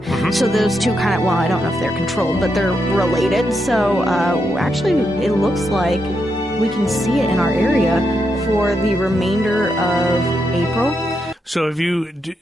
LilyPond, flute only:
\new Staff \with { instrumentName = "Flute" } { \time 3/4 \key e \minor \tempo 4 = 80 b'4 fis''4 e''4 | d''8 b'4. d''8 e''8 | d''4 b'4 a'8 r8 | c''8 d''8 e''4 c''4 |
b'8 d''8 e''4 g''4 | }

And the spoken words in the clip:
Mm-hmm. So those two kind of, well, I don't know if they're controlled, but they're related. So uh, actually, it looks like we can see it in our area for the remainder of April. So if you,